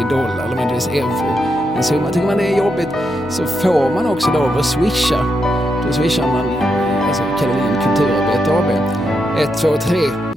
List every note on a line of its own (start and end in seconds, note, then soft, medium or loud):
0.00 0.42 F#1 medium
0.00 0.43 F#2 medium
0.00 1.73 F#2 medium
0.00 0.41 B3 soft
0.00 0.95 B3 soft
0.00 4.08 B3 soft
0.00 0.94 D#4 soft
0.00 4.08 D#4 soft
0.00 0.94 B4 soft
0.00 0.58 D#5 medium
0.00 0.17 F#5 soft
0.00 0.59 F#5 medium
0.00 0.57 A5 medium
0.00 0.14 B5 medium
0.17 0.82 B4 soft
0.17 0.54 F#5 medium
0.57 1.62 F#1 medium
0.57 1.63 F#2 medium
0.57 2.69 A4 medium
0.57 1.34 D#5 medium
0.57 1.34 F#5 medium
0.57 0.99 A5 medium
0.95 2.13 B3 soft
0.95 2.13 D#4 medium
0.95 2.13 B4 soft
0.95 1.61 B4 soft
1.02 1.11 B5 medium
1.11 1.20 A5 medium
1.19 1.28 G5 medium
1.28 1.37 A5 medium
1.37 2.01 D#4 soft
1.37 1.73 G5 medium
1.76 2.81 F#1 medium
1.76 2.82 F#2 medium
1.76 2.40 F#3 medium
1.76 2.13 B4 medium
1.76 2.14 D#5 medium
1.76 2.13 F#5 medium
2.14 3.35 B3 soft
2.14 2.80 B3 soft
2.14 3.34 D#4 soft
2.14 3.34 B4 soft
2.14 2.53 E5 medium
2.53 2.93 B4 medium
2.53 2.92 F#5 medium
2.94 4.08 F#1 medium
2.94 4.08 F#2 medium
2.94 4.18 A4 medium
2.94 3.36 B4 medium
2.94 4.19 B4 medium
2.94 4.18 D#5 medium
3.36 4.21 B3 medium
3.36 4.21 D#4 soft
3.36 4.21 B4 soft
3.36 4.06 B4 soft
3.80 4.23 D#4 medium
4.21 6.56 B1 medium
4.21 6.57 B1 medium
4.21 6.57 B2 medium
4.21 5.39 B3 medium
4.21 9.02 B3 medium
4.21 9.06 D4 medium
4.21 5.39 F#4 medium
4.21 6.62 B4 medium
4.21 5.40 B4 medium
4.21 5.01 F#5 medium
4.21 5.01 B5 medium
4.21 5.00 D6 medium
4.63 5.27 B3 medium
5.03 5.67 B4 soft
5.03 5.40 C#6 medium
5.42 6.58 B3 medium
5.42 6.58 F#4 medium
5.42 6.59 B4 medium
5.42 6.18 D5 medium
5.42 6.05 F#5 medium
5.42 6.17 B5 medium
5.82 6.45 B4 medium
6.20 6.60 F#4 medium
6.20 6.59 A5 medium
6.60 9.05 G1 medium
6.60 9.05 G2 medium
6.60 9.01 G2 medium
6.60 9.05 D4 medium
6.60 9.05 G4 medium
6.60 9.01 B4 medium
6.60 6.99 B4 medium
6.60 9.05 D5 medium
6.60 6.99 D5 medium
6.60 6.98 G5 medium
7.00 7.65 D4 soft
7.00 7.78 D5 medium
7.00 7.78 G5 medium
7.00 7.77 B5 medium
7.40 8.05 B4 medium
7.81 8.20 G5 soft
7.81 8.18 A5 medium
8.21 8.89 D5 soft
8.21 8.60 G5 medium
8.64 9.06 B4 soft
8.64 9.03 F#5 medium
9.04 10.34 A1 medium
9.04 10.32 A2 medium
9.04 10.34 A2 medium
9.04 10.34 A3 medium
9.04 10.34 C#4 medium
9.04 10.34 E4 medium
9.04 10.34 A4 soft
9.04 9.92 A4 soft
9.04 10.34 C#5 medium
9.04 10.34 E5 medium
9.08 10.34 C#5 soft
9.51 10.20 C#4 soft
9.94 10.34 A4 soft